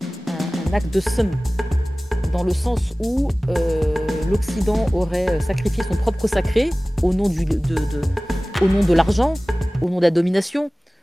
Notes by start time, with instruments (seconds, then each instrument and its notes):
0.01 snare, shaker
0.13 shaker
0.27 snare, shaker
0.40 snare, shaker
0.54 snare, shaker
0.66 log drum bass A#1, kick, shaker
0.80 shaker
0.93 open hi-hat, shaker
1.06 log drum bass A#1, cross-stick, shaker
1.19 kick, shaker
1.33 mid tom
1.45 log drum bass A#1, open hi-hat, shaker
1.59 cross-stick, shaker
1.71 log drum bass C#2, kick, shaker
1.85 shaker
1.98 open hi-hat, shaker
2.11 log drum bass A#1, cross-stick, shaker
2.24 log drum bass A#1, kick, shaker
2.38 shaker
2.50 log drum bass C#2, open hi-hat, shaker
2.64 log drum bass A#1, shaker
2.77 log drum bass A1, kick, shaker
2.91 shaker
3.03 open hi-hat, shaker
3.17 log drum bass A1, shaker
3.30 kick, shaker
3.43 mid tom
3.55 log drum bass A#1, cross-stick, open hi-hat, shaker
3.69 shaker
3.82 log drum bass A1, kick, shaker
3.96 cross-stick, shaker
4.09 cross-stick, snare, open hi-hat, shaker
4.22 log drum bass G1, shaker
4.34 log drum bass A1, kick, shaker
4.48 snare, shaker
4.61 log drum bass G#1, open hi-hat, shaker
4.75 log drum bass G#1, snare, shaker
4.87 log drum bass G#1, kick, shaker
5.01 shaker
5.14 open hi-hat, shaker
5.27 log drum bass G#1, cross-stick, shaker
5.40 kick, shaker
5.54 mid tom
5.66 log drum bass G#1, open hi-hat, shaker
5.80 cross-stick, shaker
5.92 log drum bass A#1, kick, shaker
6.06 shaker
6.19 open hi-hat, shaker
6.32 log drum bass G#1, cross-stick, shaker
6.45 log drum bass G#1, kick, shaker
6.59 shaker
6.71 log drum bass F#1, open hi-hat, shaker
6.85 log drum bass F1, shaker
6.98 log drum bass F#1, kick, shaker
7.12 shaker
7.25 open hi-hat, shaker
7.38 log drum bass F#1, shaker
7.51 kick, shaker
7.64 mid tom, shaker
7.77 log drum bass A1, cross-stick, open hi-hat, shaker
7.90 shaker
8.03 log drum bass F#2, kick, shaker
8.17 cross-stick, shaker
8.29 log drum bass F#1, cross-stick, snare, open hi-hat, shaker
8.43 shaker
8.55 kick, clap, shaker
8.69 log drum bass A1, shaker
8.82 log drum bass G#1, open hi-hat, shaker
8.96 log drum bass G#1, snare, shaker
9.08 log drum bass A#1, kick, shaker
9.22 shaker
9.35 open hi-hat, shaker
9.48 log drum bass A#1, cross-stick, shaker
9.61 kick, shaker
9.75 mid tom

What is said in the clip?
un, acte de somme, dans le sens où euh, l'Occident aurait sacrifié son propre sacré au nom de l'argent, au nom de la domination,